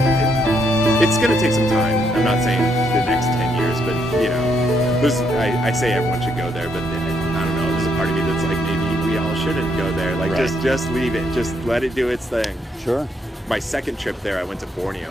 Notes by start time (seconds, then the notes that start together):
Already playing: C3 G5
0.05 E4 E5
0.44 A2 E4 D5 A5
0.85 E4
1.27 A2 E4 C5
1.70 E4 G5
2.14 B2 E4 B4 F#5
2.59 E4 B4
3.08 B2 E4 A4
3.58 E4 G4 E5
4.12 B2 F#4 A4 D#5
4.68 A4 B4
5.28 B2 A4 F#5
5.94 A4
6.58 E2 E4 G4 E5